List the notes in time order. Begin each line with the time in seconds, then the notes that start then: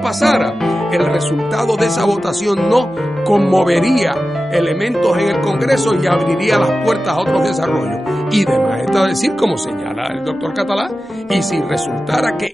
Already playing: G2 E4 E5
0.21 A2 F4 C#5
0.60 E3 G4
0.80 A4
0.99 D3 A#4 D5
1.06 E5
1.13 D5
1.39 A4
1.59 G4
1.78 E3 E5
1.98 G3
2.17 F3
2.57 E3 C5
2.97 D3 A#4
3.17 C5
3.36 C#3 C#5
3.56 E5
3.76 E3 D5
3.95 C#5
4.15 D3 D5
4.35 E5
4.55 D5
4.94 F3 C5
5.13 E3
5.33 D3 A#4
5.53 C3
5.72 C#3 A4
5.91 D3
6.11 E3 C#5
6.30 F3
6.50 C3 D#4 C5
6.69 D#5
6.88 D5
7.26 D#3 C4 C5
7.66 C3 D#4 A#4
7.86 F4
8.06 D3 F#4 A4
8.27 D4
8.46 D#3 C4 C5
8.66 A#3
8.87 G3 C4 G4
9.26 D4
9.48 D#4
9.68 D4
10.09 C4
10.29 D4
10.49 C4
10.89 A#3
11.10 A3
11.30 G3 A#3 D5
11.50 F3 G4
11.70 D#3 F4
11.90 D3
12.10 D#3 D#4
12.30 F3